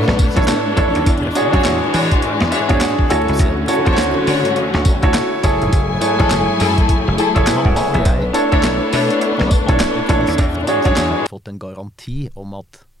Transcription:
Already playing: A3 B3 D4 E4 A4 C#5
0.08 B1, snare
0.19 kick, closed hi-hat, tambourine
0.36 B1 D4 E4 A4 C#5, kick, closed hi-hat
0.48 snare, clap, closed hi-hat, tambourine
0.76 A1 D4 E4 A4 C#5, kick, closed hi-hat, tambourine
0.95 D#2, closed hi-hat
1.06 E2 E3 G#3, kick, closed hi-hat, tambourine
1.35 D4 F#4 G#4 C#5, closed hi-hat, tambourine
1.52 F#2 D4 F#4 G#4 C#5, kick, closed hi-hat
1.65 E2, snare, clap, closed hi-hat, tambourine
1.93 E3 D4 F#4 G#4 C#5, open hi-hat, tambourine
2.11 kick, closed hi-hat
2.22 closed hi-hat
2.41 E2, snare
2.51 D4 F#4 G#4 C#5 E5, closed hi-hat, tambourine
2.69 E2 D4 F#4 G#4 C#5, kick, closed hi-hat
2.81 F#5, snare, clap, closed hi-hat, tambourine
2.99 kick
3.10 D2 D3 A3 C#4 E4 F#4 A4 C#5 G#5, closed hi-hat, tambourine
3.28 C#2, closed hi-hat
3.39 D2, kick, closed hi-hat, tambourine
3.68 E4 F#4 A4 C#5, closed hi-hat, tambourine
3.85 E2 D4 E4 F#4 A4 C5 C#5, kick, closed hi-hat
3.93 C#5
3.98 D2, snare, clap, closed hi-hat, tambourine
4.27 D3 D4 F#4 C#5, open hi-hat, tambourine
4.45 closed hi-hat
4.56 closed hi-hat
4.74 D2, snare
4.85 kick, closed hi-hat, tambourine
5.02 D2 E4 F#4 A4 C#5, kick, closed hi-hat
5.14 snare, clap, closed hi-hat, tambourine
5.43 F#1 F#3 A3 E4 G#4 A4 C#5 G#5, kick, closed hi-hat, tambourine
5.62 F1, closed hi-hat
5.73 F#1, kick, closed hi-hat, tambourine
6.01 E4 G#4 A4 C#5, closed hi-hat, tambourine
6.19 A1 E4 G#4 A4 C#5, kick, closed hi-hat
6.31 F#1, snare, clap, closed hi-hat, tambourine
6.60 F#2 E4 G#4 A4, open hi-hat, tambourine
6.78 kick, closed hi-hat
6.89 kick, closed hi-hat
7.08 F#1
7.18 E4 G#4 A4, closed hi-hat, tambourine
7.35 F#1 E4 G#4 A4 C#5, kick, closed hi-hat
7.47 B4 E5, snare, clap, closed hi-hat, tambourine
7.64 F#2 C#5 F#5, kick
7.76 C#5 G#5, snare, open hi-hat, tambourine
7.94 A#1 B4 E5, closed hi-hat
8.05 B1 A3 B3 D4, kick, closed hi-hat, tambourine, cowbell
8.33 D4 E4 A4 C#5, closed hi-hat, tambourine
8.52 D2 D4 E4 A4 C#5, kick, closed hi-hat
8.63 B1, snare, clap, closed hi-hat, tambourine, cowbell
8.92 B2 D4 E4 A4 C#5, open hi-hat, tambourine
9.10 closed hi-hat
9.21 closed hi-hat, cowbell
9.39 B1, snare
9.51 kick, closed hi-hat, tambourine
9.68 B1 D4 E4 A4 C#5, kick, closed hi-hat
9.80 snare, clap, closed hi-hat, tambourine, cowbell
10.09 A1 D4 E4 A4 C#5, kick, closed hi-hat, tambourine
10.27 D#2, closed hi-hat
10.38 E2 E3 G#3, kick, closed hi-hat, tambourine, cowbell
10.67 D4 F#4 G#4 C#5, closed hi-hat, tambourine
10.85 F#2 D4 F#4 G#4 C#5, kick, closed hi-hat
10.96 E2, snare, clap, closed hi-hat, tambourine, cowbell

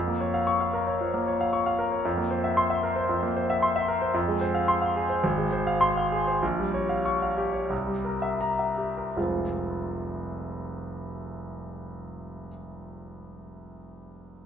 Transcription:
Already playing: F2
0.08 A#3
0.21 C#5
0.34 F5
0.47 C#6
0.60 F5
0.73 A#4
0.87 C#5
1.01 F3
1.14 A#3
1.27 C#5
1.41 F5
1.53 C#6
1.66 F5
1.79 A#4
1.92 C#5
2.05 F2
2.18 A#3
2.30 C5
2.44 E5
2.57 C6
2.70 E5
2.83 A#4
2.96 C5
3.09 F2
3.23 A#3
3.37 C5
3.50 E5
3.62 C6
3.76 E5
3.88 A#4
4.02 C5
4.14 F2
4.28 G#3
4.41 C5
4.55 F5
4.68 C6
4.82 F5
4.96 G#4
5.09 C5
5.24 G#1
5.38 G#3
5.52 C5
5.67 F5
5.81 C6
5.97 F5
6.12 G#4
6.27 C5
6.42 A#1
6.59 G3
6.74 C#5
6.89 F5
7.05 C#6
7.22 F5
7.37 G4
7.53 C#5
7.70 C2
7.87 G3
8.05 A#4
8.22 E5
8.41 A#5
8.59 E5
8.78 G4
8.97 A#4
9.17 F1 C2 F3 G#3 C4 F4

